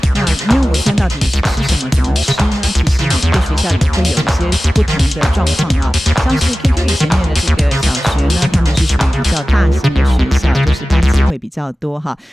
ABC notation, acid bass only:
X:1
M:4/4
L:1/16
Q:1/4=127
K:Dbdor
V:1 name="Acid bass" clef=bass
D,, D, D,, z D,,2 E,, D, D,, z D,, D,, D,, D, D,, z | D,,2 E,, D, D,, z D,, D,, D,, D, D,, F,, z2 E,, G,, | E,,2 F,, E, E,, D,, E,, E,, E,, E, E,, z E,,2 F,, E, | E,, D,, E,, E,, E,, E, E,, z E,,2 F,, E, E,, D,, E,, E,, |
^C,, ^C, C,, z C,,2 ^D,, C, C,, =B,,, C,, C,, C,, C, C,, z | ^C,,2 ^D,, ^C, C,, =B,,, C,, C,, C,, C, C,, z C,, C,, C,, D,, |]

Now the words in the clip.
那营养午餐到底是吃什么？怎么吃呢？其实每一个学校也会有一些不同的状况啊。像是 QQ 以前念的这个小学呢，他们是属于比较大型的学校，就是班级会比较多哈。